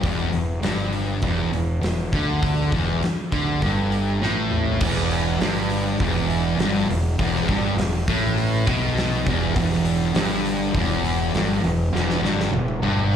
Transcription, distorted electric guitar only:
0.03 0.32 E2 loud
0.33 0.58 E2 medium
0.63 1.22 G2 loud
1.23 1.51 E2 loud
1.53 1.77 E2 medium
1.81 2.06 E2 medium
2.13 2.72 D3 loud
2.72 3.01 E2 loud
3.32 3.61 D3 loud
3.62 4.21 G2 loud
4.21 4.80 A2 loud
4.81 5.40 E2 loud
5.41 5.99 G2 loud
6.00 6.59 E2 loud
6.60 6.88 G2 loud
6.89 7.13 E2 medium
7.19 7.47 E2 loud
7.49 7.77 G2 loud
7.78 8.02 E2 medium
8.08 8.67 A2 loud
8.67 9.25 B2 loud
9.26 9.55 E2 loud
9.56 10.14 E2 loud
10.15 10.74 G2 loud
10.76 11.34 E2 loud
11.35 11.63 G2 loud
11.64 11.87 E2 medium
11.93 12.22 E2 loud
12.23 12.52 G2 medium
12.52 12.76 E2 medium
12.83 13.16 G2 loud

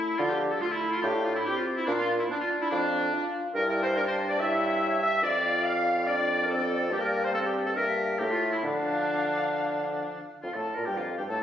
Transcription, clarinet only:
0.00 0.21 E4 loud
0.19 0.30 F4 loud
0.31 0.53 G4 medium
0.52 0.61 A4 medium
0.62 0.67 F4 loud
0.74 0.97 E4 loud
0.96 1.04 F4 loud
1.04 1.14 G4 loud
1.26 1.39 F4 medium
1.37 1.49 E4 loud
1.48 1.60 G4 loud
1.59 1.78 F4 medium
1.79 1.84 E4 medium
1.88 1.93 D4 loud
2.00 2.09 F4 loud
2.21 2.30 E4 medium
2.31 2.35 D4 loud
2.42 2.61 F4 loud
2.62 2.66 E4 loud
2.71 3.27 D4 loud
3.55 3.68 A#4 loud
3.70 3.83 A#4 loud
3.84 3.97 C5 loud
3.96 4.07 A#4 loud
4.08 4.29 C5 loud
4.30 4.41 D5 loud
4.39 5.02 E5 loud
5.03 5.24 E5 loud
5.23 5.65 D5 loud
5.65 6.08 F5 loud
6.07 6.44 D5 loud
6.43 6.51 A#4 medium
6.50 6.91 A4 loud
6.91 6.96 G4 loud
7.03 7.23 A#4 loud
7.24 7.29 C5 medium
7.34 7.47 A4 loud
7.46 7.68 G4 medium
7.66 7.75 A4 loud
7.76 8.21 A#4 loud
8.20 8.31 G4 medium
8.31 8.41 F4 medium
8.54 8.59 E4 medium
8.64 10.18 D4 medium
10.44 10.48 F4 medium
10.55 10.64 A4 soft
10.75 10.87 A#4 soft
10.85 10.98 G4 medium
10.97 11.20 F4 soft
11.18 11.30 G4 soft
11.28 11.42 A4 medium

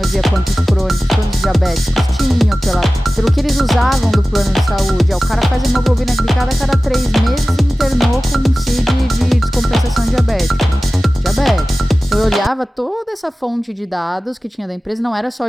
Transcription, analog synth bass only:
0.04 0.11 F1 loud
0.14 0.22 F1 medium
0.36 0.43 C2 medium
0.47 0.54 F1 loud
0.57 0.65 F2 medium
0.79 0.86 F1 medium
0.90 0.97 F1 loud
1.01 1.08 F1 loud
1.22 1.30 F1 medium
1.33 1.40 F1 loud
1.44 1.51 F1 medium
1.65 1.73 F1 medium
1.76 1.84 F1 loud
1.87 1.94 F1 loud
2.09 2.16 C2 medium
2.19 2.27 F1 loud
2.30 2.38 F2 medium
2.52 2.59 F#1 medium
2.63 2.70 F#1 loud
2.73 2.81 F#1 medium
2.95 3.02 F#1 medium
3.06 3.13 F#1 loud
3.16 3.24 F#1 medium
3.38 3.45 F#1 medium
3.49 3.56 F#1 loud
3.60 3.67 F#1 loud
3.81 3.89 C#2 medium
3.92 3.99 F#1 loud
4.03 4.10 F#2 medium
4.24 4.32 F#1 medium
4.35 4.43 F#1 loud
4.46 4.53 F#1 medium
4.68 4.75 F#1 medium
4.78 4.86 F#1 loud
4.89 4.97 F#1 medium
5.11 5.18 F#1 medium
5.21 5.29 F#1 loud
5.32 5.40 F#1 loud
5.54 5.61 F#1 medium
5.65 5.72 F#1 loud
5.75 5.83 F#1 medium
5.97 6.04 F1 medium
6.08 6.15 F1 loud
6.19 6.26 F1 medium
6.40 6.48 F1 medium
6.51 6.58 F1 loud
6.62 6.69 F1 medium
6.83 6.91 F1 medium
6.94 7.02 F1 loud
7.05 7.12 F1 loud
7.27 7.34 C2 medium
7.37 7.45 F1 loud
7.48 7.56 F2 loud
7.70 7.77 F1 medium
7.81 7.88 F1 loud
7.91 7.99 F1 medium
8.13 8.20 F1 medium
8.24 8.31 F1 loud
8.34 8.42 F1 medium
8.56 8.63 F1 medium
8.67 8.74 F1 loud
8.78 8.85 F1 loud
8.99 9.07 C2 medium
9.10 9.17 F1 loud
9.21 9.28 F2 medium
9.42 9.50 F#1 medium
9.53 9.61 F#1 loud
9.64 9.71 F#1 medium
9.86 9.93 F#1 medium
9.96 10.04 F#1 loud
10.07 10.15 F#1 medium
10.29 10.36 F#1 medium
10.39 10.47 F#1 loud
10.50 10.58 F#1 loud
10.72 10.79 C#2 medium
10.83 10.90 F#1 loud
10.93 11.01 F#2 loud
11.15 11.22 F#1 medium
11.26 11.33 F#1 loud
11.37 11.44 F#1 loud
11.58 11.66 F#1 medium
11.69 11.76 F#1 loud
11.80 11.87 F#1 medium
12.01 12.09 F#1 medium
12.12 12.20 F#1 loud
12.23 12.30 F#1 loud

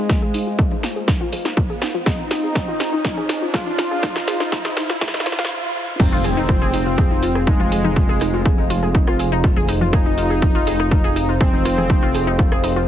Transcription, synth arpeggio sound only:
0.10 0.13 F4 medium
0.22 0.26 G#4 loud
0.34 0.41 D#4 medium
0.47 0.53 F4 medium
0.59 0.68 G#4 medium
0.72 0.80 D#4 medium
0.83 0.90 F4 medium
0.96 1.02 G#4 medium
1.08 1.12 D#4 medium
1.21 1.27 F4 loud
1.33 1.39 G#4 medium
1.45 1.49 D#4 loud
1.57 1.61 F4 medium
1.70 1.73 G#4 loud
1.82 1.88 D#4 medium
1.94 2.00 F4 medium
2.06 2.16 G#4 medium
2.19 2.28 D#4 medium
2.31 2.37 F4 medium
2.44 2.49 G#4 medium
2.55 2.59 D#4 medium
2.68 2.74 F4 loud
2.80 2.86 G#4 medium
2.93 2.96 D#4 loud
3.17 3.21 G#4 loud
3.29 3.36 D#4 medium
3.42 3.48 F4 medium
3.54 3.63 G#4 medium
3.67 3.75 D#4 medium
3.79 3.85 F4 medium
3.91 3.97 G#4 medium
4.03 4.07 D#4 medium
4.16 4.22 F4 loud
4.28 4.34 G#4 medium
4.40 4.44 D#4 loud
4.52 4.56 F4 medium
4.65 4.68 G#4 loud
4.77 4.83 D#4 medium
4.90 4.95 F4 medium
5.01 5.11 G#4 medium
5.14 5.23 D#4 medium
5.26 5.32 C5 medium
5.39 5.42 F5 loud
6.00 6.03 D#4 medium
6.12 6.18 F4 loud
6.24 6.31 G#4 medium
6.37 6.41 D#4 loud
6.49 6.53 F4 medium
6.62 6.65 G#4 loud
6.73 6.80 D#4 medium
6.86 6.92 F4 medium
6.98 7.08 G#4 medium
7.11 7.20 D#4 medium
7.23 7.29 F4 medium
7.35 7.41 G#4 medium
7.47 7.51 D#4 medium
7.60 7.66 F4 loud
7.72 7.78 G#4 medium
7.84 7.88 D#4 loud
7.96 8.00 F4 medium
8.09 8.13 G#4 loud
8.21 8.27 D#4 medium
8.34 8.40 F4 medium
8.45 8.55 G#4 medium
8.58 8.67 D#4 medium
8.70 8.76 F4 medium
8.83 8.89 G#4 medium
8.95 8.99 D#4 medium
9.07 9.13 F4 loud
9.19 9.26 G#4 medium
9.32 9.36 D#4 loud
9.44 9.48 F4 medium
9.57 9.60 G#4 loud
9.68 9.75 D#4 medium
9.81 9.87 F4 medium
9.93 10.03 G#4 medium
10.06 10.15 D#4 medium
10.18 10.24 F4 medium
10.30 10.36 G#4 medium
10.42 10.46 D#4 medium
10.55 10.61 F4 loud
10.67 10.73 G#4 medium
10.80 10.83 D#4 loud
10.91 10.95 F4 medium
11.04 11.08 G#4 loud
11.16 11.22 D#4 medium
11.29 11.35 F4 medium
11.41 11.50 G#4 medium
11.53 11.62 D#4 medium
11.65 11.72 F4 medium
11.78 11.84 G#4 medium
11.90 11.94 D#4 medium
12.03 12.09 F4 loud
12.15 12.21 G#4 medium
12.27 12.31 D#4 loud
12.39 12.43 F4 medium
12.52 12.55 G#4 loud
12.64 12.70 D#4 medium
12.76 12.82 F4 medium

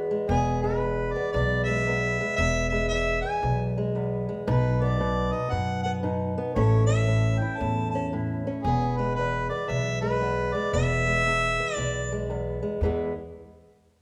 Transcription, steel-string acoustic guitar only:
0.00 0.30 E2 medium
0.00 2.39 E3 medium
0.00 0.10 G#3 medium
0.00 0.31 B3 medium
0.00 1.73 G#4 medium
0.11 0.63 G#3 medium
0.30 0.82 E2 medium
0.30 1.15 B3 medium
0.64 1.67 G#3 medium
0.83 1.34 E2 medium
1.16 1.88 B3 medium
1.34 1.86 E2 medium
1.68 2.20 G#3 medium
1.87 2.38 E2 medium
1.87 2.39 B3 medium
2.21 2.71 G#3 medium
2.39 2.91 E2 medium
2.39 3.24 B3 medium
2.72 3.76 G#3 medium
2.92 3.42 E2 medium
3.24 3.94 B3 medium
3.43 3.94 E2 medium
3.78 4.27 G#3 medium
3.95 4.47 E2 medium
3.95 4.47 B3 soft
4.29 4.48 G#3 medium
4.47 4.99 B2 medium
4.47 5.32 D#4 medium
4.82 5.84 B3 medium
5.00 5.50 B2 medium
5.33 6.02 D#4 medium
5.51 6.02 B2 medium
5.85 6.36 B3 medium
6.03 6.56 B2 medium
6.03 6.54 D#4 medium
6.38 6.54 B3 medium
6.56 7.06 A2 medium
6.56 10.73 E3 medium
6.56 6.87 C#4 medium
6.56 7.41 E4 medium
6.56 8.64 A4 medium
6.89 7.93 C#4 medium
7.07 7.60 A2 medium
7.42 8.13 E4 medium
7.61 8.12 A2 medium
7.95 8.46 C#4 medium
8.13 8.63 A2 medium
8.13 8.67 E4 medium
8.47 8.63 C#4 medium
8.67 9.18 E2 medium
8.67 9.50 B3 medium
8.99 10.02 G#3 medium
9.18 9.68 E2 medium
9.51 10.21 B3 medium
9.68 10.20 E2 medium
10.02 10.54 G#3 medium
10.20 10.73 E2 medium
10.20 10.74 B3 medium
10.55 11.06 G#3 medium
10.74 11.25 E2 medium
10.74 11.58 B3 medium
11.07 12.11 G#3 medium
11.27 11.77 E2 medium
11.60 12.29 B3 medium
11.78 12.29 E2 medium
12.12 12.61 G#3 medium
12.30 12.81 E2 medium
12.30 12.84 B3 medium
12.63 12.83 G#3 medium
12.83 13.11 E2 medium
12.83 13.12 E3 medium
12.83 13.12 G#3 medium
12.83 13.13 B3 medium
12.83 13.13 G#4 medium

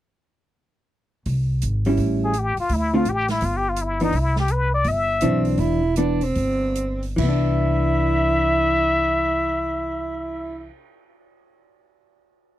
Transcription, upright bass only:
1.26 1.60 C2 medium
1.63 1.96 G#1 medium
1.98 2.53 A1 medium
2.58 muted upright bass stroke soft
2.70 3.03 D2 medium
3.05 3.39 A1 medium
3.42 4.10 G1 medium
4.13 4.82 C2 medium
4.85 5.19 G1 medium
5.22 5.57 B1 medium
5.58 6.32 E1 medium
6.36 7.15 G1 medium
7.18 10.68 C2 medium

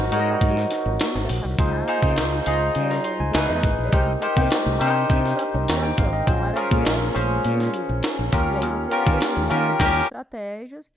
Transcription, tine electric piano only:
0.00 0.12 D#4 medium
0.00 0.12 F#4 medium
0.00 0.13 A#4 medium
0.00 1.60 C5 medium
0.12 0.85 D#4 medium
0.12 0.85 F#4 medium
0.12 0.86 A#4 medium
0.12 0.19 C#5 medium
0.20 0.89 D#5 medium
1.59 1.77 D#4 medium
1.59 1.77 F4 medium
1.59 1.77 G#4 medium
1.59 1.78 C5 medium
1.88 2.25 D#4 medium
1.88 2.25 F4 medium
1.88 2.25 G#4 medium
1.88 2.25 C5 loud
2.46 3.20 D#4 medium
2.46 3.20 F4 medium
2.46 3.20 G#4 medium
2.46 3.20 D#5 medium
2.90 3.04 A#5 medium
3.05 3.19 C6 medium
3.20 3.48 G#5 medium
3.34 3.81 D#4 medium
3.34 3.81 E4 medium
3.34 3.82 G#4 medium
3.34 3.82 B4 loud
3.93 4.11 D#4 medium
3.93 4.12 G4 medium
3.93 4.12 A#4 medium
3.93 4.12 C5 medium
4.22 4.59 D#4 medium
4.22 4.59 G4 medium
4.22 4.59 A#4 medium
4.22 4.59 C5 loud
4.80 4.87 D4 medium
4.80 5.54 G4 medium
4.80 5.54 A#4 medium
4.80 5.55 C5 medium
4.87 5.57 D#4 medium
5.69 5.83 A#5 medium
5.83 5.97 G5 medium
5.99 6.12 F5 medium
6.13 6.41 D#5 medium
6.27 6.45 C#4 medium
6.27 6.46 F4 medium
6.27 6.46 G#4 medium
6.27 6.46 C5 medium
6.56 6.93 C#4 medium
6.56 6.93 F4 medium
6.56 6.94 G#4 medium
6.56 6.94 A#4 loud
7.14 7.88 C#4 medium
7.14 7.89 F4 medium
7.14 7.89 G#4 medium
7.14 7.89 C5 medium
8.33 8.80 C#4 medium
8.33 8.80 F4 medium
8.33 8.80 G4 medium
8.33 8.80 A#4 loud
8.91 9.28 C#4 medium
8.91 9.28 F4 medium
8.91 9.28 G4 medium
8.91 9.29 A#4 loud
9.50 9.78 C#4 medium
9.50 9.80 F4 medium
9.50 9.79 G4 medium
9.50 9.79 A#4 medium
9.79 9.99 C#4 loud
9.79 10.00 G4 loud
9.79 10.00 A#4 loud

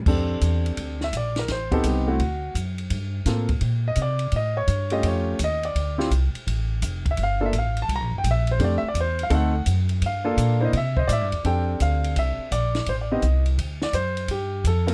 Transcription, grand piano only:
0.07 1.06 C4 medium
0.07 1.06 D4 medium
0.07 1.06 G4 medium
0.07 1.06 A4 medium
1.04 1.14 E5 medium
1.17 1.38 D5 medium
1.39 1.50 A#4 medium
1.52 1.73 C5 medium
1.71 2.05 B3 medium
1.71 2.05 C4 medium
1.71 2.05 D#4 medium
1.71 1.85 G4 medium
1.71 1.85 A4 medium
1.87 2.08 G4 medium
2.08 2.19 A3 medium
2.08 2.19 C4 medium
2.08 2.19 E4 medium
2.08 2.52 F#4 medium
3.27 3.47 A#3 medium
3.27 3.48 C4 soft
3.27 3.48 F4 soft
3.27 3.48 A4 medium
3.88 3.98 D#5 medium
4.02 4.33 D5 medium
4.36 4.57 D#5 medium
4.57 5.01 C#5 medium
4.92 5.37 A3 medium
4.92 5.37 C#4 medium
4.92 5.37 F4 medium
4.92 5.37 G4 medium
4.92 5.04 D#5 medium
5.07 5.39 C#5 medium
5.44 5.65 D#5 loud
5.65 6.08 D5 medium
5.98 6.09 C4 medium
5.98 6.09 E4 medium
5.98 6.10 F4 medium
5.98 6.10 G4 medium
7.11 7.20 E5 medium
7.23 7.43 F5 medium
7.41 7.52 A#3 medium
7.41 7.52 D4 medium
7.41 7.52 F4 medium
7.41 7.52 A4 medium
7.46 7.55 E5 medium
7.58 7.78 F5 medium
7.82 7.91 A5 medium
7.96 8.15 A#5 medium
8.18 8.27 G5 medium
8.31 8.50 E5 medium
8.51 8.61 C5 medium
8.60 8.81 A3 medium
8.60 8.81 C4 medium
8.60 8.81 D4 medium
8.60 8.81 G4 medium
8.64 8.74 D5 medium
8.78 8.86 E5 medium
8.88 8.97 D5 medium
9.00 9.21 C5 medium
9.23 9.33 F5 medium
9.30 9.51 A3 medium
9.30 9.52 C4 medium
9.30 9.52 D#4 medium
9.30 9.52 A4 medium
9.35 9.66 F#5 medium
10.06 10.59 F5 medium
10.24 10.58 A#3 medium
10.24 10.58 D4 medium
10.24 10.58 F4 medium
10.24 10.59 A4 medium
10.60 10.72 A#3 medium
10.60 10.72 D4 medium
10.60 10.72 E4 medium
10.60 10.72 C5 medium
10.65 10.75 D#5 medium
10.77 10.98 E5 medium
10.97 11.09 C5 medium
10.97 11.10 D#5 medium
11.08 11.41 D5 loud
11.13 11.25 E5 loud
11.44 12.44 C4 medium
11.44 12.44 D4 medium
11.44 12.44 G4 soft
11.44 12.44 A4 medium
11.44 11.78 G5 medium
11.82 12.18 F5 medium
12.19 12.50 E5 medium
12.52 12.88 D5 medium
12.89 12.94 C5 medium
13.01 13.10 D5 medium
13.11 13.22 B3 medium
13.11 13.22 C4 medium
13.11 13.22 D#4 medium
13.11 13.22 G4 medium
13.11 13.44 D#5 medium
13.83 13.94 D5 medium
13.94 14.27 C5 medium
14.31 14.63 G4 medium
14.67 14.93 A4 medium
14.87 14.93 A#3 medium
14.87 14.93 C4 medium
14.87 14.93 F4 medium
14.87 14.93 A#4 medium

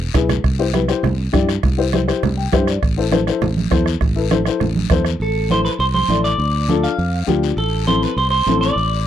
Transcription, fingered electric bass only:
0.14 0.38 B1 medium
0.44 0.92 C2 medium
1.03 1.27 C2 medium
1.33 1.57 G2 loud
1.63 2.11 C2 medium
2.23 2.47 C2 loud
2.53 2.77 G2 loud
2.82 3.30 A1 medium
3.42 3.66 A1 medium
3.71 3.95 E2 loud
4.01 4.49 A1 medium
4.61 4.85 A1 medium
4.90 5.14 E2 loud
5.20 5.68 A1 loud
5.79 6.03 C2 medium
6.08 6.33 A1 medium
6.38 6.86 D2 loud
6.98 7.22 F2 medium
7.28 7.52 D2 medium
7.57 8.05 A1 loud
8.16 8.41 C2 medium
8.46 8.71 A1 medium
8.76 9.06 A1 loud

